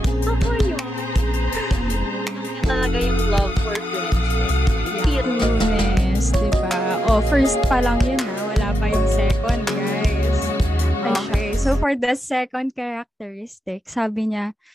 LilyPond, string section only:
\new Staff \with { instrumentName = "String section" } { \time 4/4 \key bes \minor \tempo 4 = 81 << { <aes' bes''>2.~ <aes' bes''>8 <a' ges''>8~ | <a' ges''>1 | des1~ | des1 | } \\ { c''2.~ c''8 <f'' ees'''>8~ | <f'' ees'''>1 | <bes aes'>2.~ <bes aes'>8 <aes ges'>8~ | <aes ges'>1 | } >> }